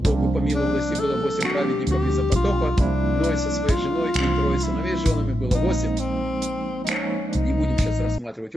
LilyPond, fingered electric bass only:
\new Staff \with { instrumentName = "Fingered electric bass" } { \clef bass \time 6/8 \key c \phrygian \tempo 4. = 44 c,2 d,8 ces,8 | c,4. c,4 a,,8 | bes,,2 c,8 a,,8 | }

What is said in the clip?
Бог бы помиловал, если было 8 праведников из-за потопа, Ной со своей женой и трое сыновей с женами было 8. Не будем сейчас рассматривать